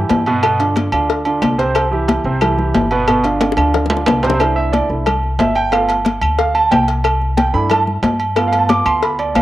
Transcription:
Already playing: grand piano E3 E4 G4
0.09 upright bass G2, cowbell, high conga, low timbale, low agogo
0.26 grand piano B2 B3 B4, low agogo
0.43 grand piano B2 B3 B4, cowbell, high conga, low agogo, claves
0.60 grand piano D3 D4 F4, cowbell, high conga, low agogo
0.76 cowbell, high conga, low timbale, low agogo
0.92 upright bass D2, grand piano D3 D4 F4, high conga, low agogo, claves
1.10 cowbell, high conga
1.25 grand piano D3 D4 F4, high conga, low agogo
1.42 upright bass C2, cowbell, high conga, low timbale, low agogo, claves
1.58 grand piano C3 C4 C5, cowbell
1.75 cowbell, high conga, low agogo, claves
1.91 grand piano E3 E4 G4, high conga
2.08 cowbell, high conga, low timbale, low agogo
2.24 upright bass C2, grand piano C3 C4 C5
2.41 grand piano E3 E4 G4, cowbell, high conga, low conga, low agogo, claves
2.58 grand piano E3 E4 G4, high conga, low conga
2.74 upright bass G1, cowbell, high conga, low timbale, low agogo
2.91 grand piano B2 B3 B4, low agogo
3.08 grand piano B2 B3, cowbell, high conga, low agogo, claves
3.24 grand piano D3 D4 F4, cowbell, high conga, low agogo
3.41 cowbell, high bongo, high conga, high timbale, low agogo
3.52 high bongo
3.57 upright bass D2, grand piano D3 D4 F4, high conga, high timbale, low agogo, claves
3.74 cowbell, low bongo, high conga
3.86 low bongo
3.90 grand piano D3 D4 F4, high conga, low timbale, low agogo
3.97 low bongo
4.06 upright bass C2, cowbell, low bongo, high conga, low timbale, low agogo, claves
4.23 grand piano C3 C4 C5, cowbell, low timbale
4.30 low bongo
4.39 grand piano A3 D4 E4 C5, cowbell, high conga, low agogo, claves
4.56 grand piano E5, high conga
4.72 grand piano D5, cowbell, high conga, low timbale, low agogo
4.89 upright bass C2, grand piano A3 D4 E4
5.06 cowbell, high conga, low conga, low agogo, claves
5.23 high conga
5.39 upright bass G1, grand piano E5, cowbell, high conga, low timbale, low agogo
5.55 grand piano G5, low agogo
5.71 grand piano A3 B3 F4 F5, cowbell, high conga, low agogo, claves
5.89 cowbell, high conga, low agogo
6.05 cowbell, high conga, low timbale, low agogo
6.21 upright bass D2, high conga, low agogo, claves
6.39 grand piano F5, cowbell, high conga
6.55 grand piano A5, high conga, low agogo
6.71 upright bass C2, grand piano G5, cowbell, high conga, low timbale, low agogo, claves
6.88 cowbell
7.04 cowbell, low agogo, claves
7.22 high conga
7.37 grand piano G5, cowbell, high conga, low timbale, low agogo
7.53 upright bass G2, grand piano A3 D4 E4 B5
7.70 grand piano A5, cowbell, high conga, low conga, low agogo, claves
7.88 high conga, low conga
8.03 upright bass G2, cowbell, high conga, low timbale, low agogo
8.20 low agogo
8.36 grand piano A3 B3 F4, cowbell, high conga, low agogo, claves
8.48 grand piano F5
8.53 cowbell, high conga, low agogo
8.59 grand piano A5
8.69 grand piano D6, cowbell, high conga, low timbale, low agogo
8.86 upright bass D2, grand piano C6, high conga, low agogo, claves
9.03 grand piano B5, cowbell, high conga
9.19 grand piano D5, high conga, low agogo
9.35 upright bass C2, grand piano F5, cowbell, high conga, low timbale, low agogo, claves

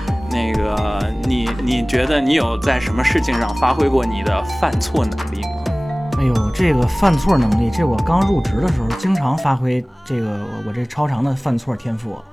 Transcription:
Already playing: analog synth pad G3 D4 A#4, synth bell A#5
0.08 808-style bass D2, celesta G5, kick, closed hi-hat
0.31 celesta A5, closed hi-hat
0.54 808-style bass G1, celesta A5, kick, closed hi-hat
0.77 808-style bass G1, celesta G5, synth bell G5, kick, closed hi-hat
1.00 808-style bass G1, kick, closed hi-hat
1.23 808-style bass G1, kick, closed hi-hat
1.47 clap, closed hi-hat
1.59 cross-stick
1.71 celesta F5, closed hi-hat
1.94 808-style bass G1, celesta E5, kick, closed hi-hat
2.06 clap
2.17 celesta F5
2.40 808-style bass A#1, analog synth pad A#3 F4, celesta D6, kick, closed hi-hat
2.63 808-style bass A#1, celesta C#6, synth bell E6, kick, closed hi-hat
2.87 808-style bass A#1, kick, closed hi-hat
2.98 celesta A5
3.10 808-style bass A#1, kick, closed hi-hat
3.18 celesta A#5, closed hi-hat
3.26 closed hi-hat
3.33 celesta A#5, synth bell D6, clap, closed hi-hat
3.41 closed hi-hat
3.49 closed hi-hat
3.56 808-style bass D2, synth bell A#5, closed hi-hat
3.68 clap
3.80 808-style bass A#1, celesta G5, kick, closed hi-hat
4.03 celesta A5, closed hi-hat
4.15 808-style bass D2
4.26 808-style bass D2, analog synth pad D3 A3, celesta A5, kick, closed hi-hat
4.49 celesta G5, synth bell A5, closed hi-hat
4.73 808-style bass D2, kick, closed hi-hat
4.96 808-style bass D2, kick, closed hi-hat
5.04 closed hi-hat
5.12 closed hi-hat
5.19 clap, closed hi-hat
5.27 closed hi-hat
5.35 closed hi-hat
5.42 celesta F5, synth bell A5, closed hi-hat
5.66 808-style bass D3, celesta E5, kick, closed hi-hat
5.89 celesta F5
6.12 808-style bass G1, analog synth pad G3 D4 A#4, celesta D6, kick, closed hi-hat
6.35 808-style bass G1, celesta C#6, synth bell E6, kick, closed hi-hat
6.59 808-style bass G1, kick, closed hi-hat
6.71 celesta A5
6.82 808-style bass G1, kick, closed hi-hat
6.90 closed hi-hat
6.94 celesta A#5, closed hi-hat
7.05 celesta A#5, synth bell D6, clap, closed hi-hat
7.13 closed hi-hat
7.21 closed hi-hat
7.29 synth bell A#5, closed hi-hat
7.40 clap
7.52 808-style bass D2, celesta G5, kick, closed hi-hat
7.75 celesta A5, closed hi-hat
7.98 808-style bass G1, celesta A5, kick, closed hi-hat
8.21 808-style bass G1, celesta G5, synth bell G5, kick, closed hi-hat
8.45 808-style bass G1, kick, closed hi-hat
8.68 808-style bass G1, kick, closed hi-hat
8.91 clap, closed hi-hat
9.03 cross-stick
9.15 celesta F5, closed hi-hat
9.38 celesta E5, closed hi-hat

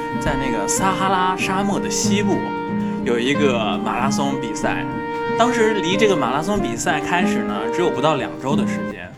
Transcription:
Already playing: steel-string acoustic guitar D#3 A#3 D4, muted trumpet A#4
0.11 steel-string acoustic guitar C3 D#3 A#3
0.15 steel-string acoustic guitar D4
0.43 steel-string acoustic guitar A#3 D4
0.47 steel-string acoustic guitar D#3
0.75 steel-string acoustic guitar C3 D#3 A#3 D4, muted trumpet C5
1.06 steel-string acoustic guitar A#3 D4, muted trumpet G4
1.10 steel-string acoustic guitar D#3
1.38 steel-string acoustic guitar C3 D#3 A#3 D4, muted trumpet G4
1.71 steel-string acoustic guitar F3 G#3 D4, muted trumpet A#4
2.03 steel-string acoustic guitar A#2 F3 G#3 D4, muted trumpet A#4
2.35 steel-string acoustic guitar F3 G#3 D4
2.67 steel-string acoustic guitar A#2 F3 G#3
2.71 steel-string acoustic guitar D4
2.98 steel-string acoustic guitar G#3 D4
3.02 steel-string acoustic guitar F3
3.32 steel-string acoustic guitar A#2 F3 G#3 D4, muted trumpet C5
3.63 steel-string acoustic guitar F3 G#3 D4, muted trumpet G4
3.96 steel-string acoustic guitar A#2 F3 G#3 D4, muted trumpet G#4
4.28 steel-string acoustic guitar A#3 D4, muted trumpet A#4
4.32 steel-string acoustic guitar D#3
4.61 steel-string acoustic guitar C3 D#3 A#3 D4, muted trumpet A#4
4.93 steel-string acoustic guitar D#3 A#3 D4
5.25 steel-string acoustic guitar C3 D#3 A#3
5.29 steel-string acoustic guitar D4
5.57 steel-string acoustic guitar A#3 D4
5.61 steel-string acoustic guitar D#3
5.90 steel-string acoustic guitar C3 D#3 A#3 D4, muted trumpet C5
6.22 steel-string acoustic guitar A#3 D4, muted trumpet G4
6.27 steel-string acoustic guitar D#3
6.54 steel-string acoustic guitar C3 D#3 A#3 D4
6.59 muted trumpet F4
6.86 steel-string acoustic guitar D#3 A#3 D4
6.91 muted trumpet G4
7.19 steel-string acoustic guitar G#3 C4 D#4 D5, muted trumpet G#4
7.53 steel-string acoustic guitar D#4 G4 D5, muted trumpet A#4
7.84 steel-string acoustic guitar C4 D#4 G4 D5
8.18 steel-string acoustic guitar D#4 G4 D5
8.49 steel-string acoustic guitar A#2 F3 G#3 D4 G4, muted trumpet C5
8.81 steel-string acoustic guitar G#3 D4 G4

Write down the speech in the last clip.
在那个撒哈拉沙漠的西部，有一个马拉松比赛。当时离这个马拉松比赛开始呢，只有不到两周的时间。